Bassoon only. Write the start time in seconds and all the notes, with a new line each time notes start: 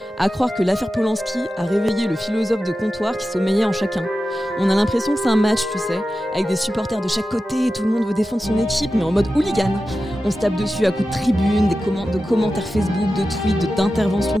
Already playing: G#3
1.19 G3
2.15 G#3
2.61 F3
5.47 D#3
6.44 F3
6.94 G3
7.44 G3
7.68 F3
7.94 G3
8.19 G#3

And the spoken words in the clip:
À croire que l'affaire Polanski a réveillé le philosophe de comptoir qui sommeillait en chacun. On a l'impression que c'est un match, tu sais, avec des supporters de chaque côté et tout le monde veut défendre son équipe, mais en mode hooligan. On se tape dessus à coups de tribune, des de commentaires Facebook, de tweets, d'interventions